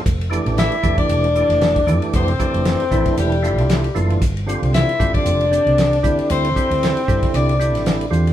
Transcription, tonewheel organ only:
X:1
M:4/4
L:1/8
Q:"Swing 16ths" 1/4=115
K:F
V:1 name="Tonewheel organ"
z [E,A,DG]2 [E,A,DG]2 [E,A,DG]2 [E,A,DG]- | [E,A,DG] [E,A,DG]2 [E,A,DE]2 [A,DEF]2 [E,A,DF] | z [D,G,CF]2 [D,G,CF]2 [D,G,CD]2 [D,G,CE]- | [D,G,CE] [D,G,CE]2 [D,G,CE]2 [D,G,CE]2 [D,G,CF] |]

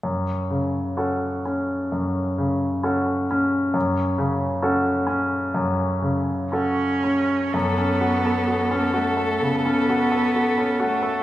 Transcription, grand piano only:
X:1
M:4/4
L:1/16
Q:1/4=65
K:F#m
V:1 name="Grand piano"
F,,2 C,2 [CFA]2 C2 F,,2 C,2 [CFA]2 C2 | F,,2 C,2 [CFA]2 C2 F,,2 C,2 [CFA]2 C2 | F,, C F A F C F A C, C F A F C F A |]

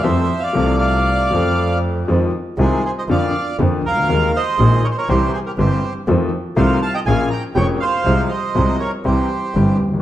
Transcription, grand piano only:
X:1
M:4/4
L:1/16
Q:1/4=120
K:F
V:1 name="Grand piano" clef=bass
[F,,F,A,CA]2 z2 [C,,C,F,A,CA]6 [F,,F,A,CA]6 | [K:Fm] [F,,E,F,A,CF]2 z2 [C,,C,E,A,CF]2 z2 [F,,=D,F,B,F]2 z2 [F,,D,F,B,F]2 z/2 C,,/2 _D,,/2 =D,,/2 | [E,,E,A,B,A]2 z2 [B,,,B,,E,A,B,A]2 z2 [C,,C,=E,G,CG]2 z2 [G,,,G,,E,G,CG]2 z2 | [F,,E,F,=A,CF]2 z2 [C,,C,E,A,CF]2 z2 [B,,,B,,F,B,D_A]2 z2 [F,,,F,,F,B,DA]2 z2 |
[C,,C,F,A,CA]2 z2 [C,,C,F,A,CA]2 z2 [C,,C,=E,G,CG]2 z2 [G,,,G,,E,G,CG]2 z/2 =D,,/2 _E,,/2 z/2 |]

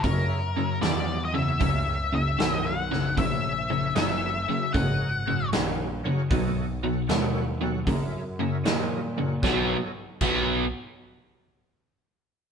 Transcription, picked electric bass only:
X:1
M:4/4
L:1/8
Q:"Swing" 1/4=77
K:B
V:1 name="Picked electric bass" clef=bass
F,,2 E,,2 C,,2 B,,,2 | A,,,2 F,,, z G,,,2 A,,, z | B,,,2 D,,2 F,,2 A,,2 | B,,, z B,,, z4 z |]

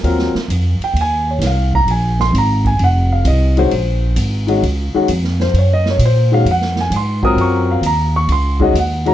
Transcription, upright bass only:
X:1
M:4/4
L:1/8
Q:"Swing" 1/4=131
K:Ebdor
V:1 name="Upright bass" clef=bass
E,, z F,, z E,,2 C,,2 | B,,,2 A,,,2 F,,,2 C,,2 | B,,,2 A,,,2 D,, z F,,2 | G,,2 B,,2 F,,2 A,,2 |
G,,2 E,,2 D,,2 E,,2 |]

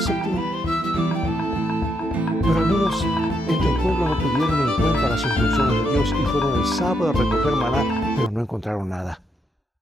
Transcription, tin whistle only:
X:1
M:4/4
L:1/8
Q:"Swing" 1/4=203
K:Am
V:1 name="Tin whistle"
g a b c' e' e' d' g | a6 z2 | c' e' d' c' b a a c' | b a2 b b d' e' d' |
d' e' f' g' f' e' c' d' | b c' d'3 z3 | c' e' d' c' b a a c' |]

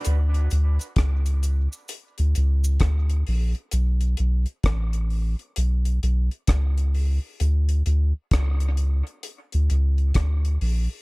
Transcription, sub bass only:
X:1
M:4/4
L:1/16
Q:"Swing 16ths" 1/4=65
K:Amix
V:1 name="Sub bass" clef=bass
D,,2 D,, z C,,3 z2 D,, C,,2 D,,2 ^A,,, z | B,,,2 B,,, z A,,,3 z B,,,2 B,,, z C,,3 z | D,,2 D,, z C,,3 z2 D,, C,,2 D,,2 ^A,,, z |]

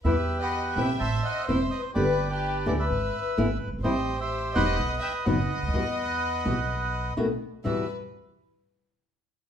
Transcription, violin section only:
X:1
M:4/4
L:1/16
Q:1/4=126
K:Em
V:1 name="Violin section"
B3 ^d3 e2 e2 d2 c2 B2 | B3 G3 B B6- B z2 | c3 c3 ^d4 e2 d4- | ^d12 z4 |
B2 z12 z2 |]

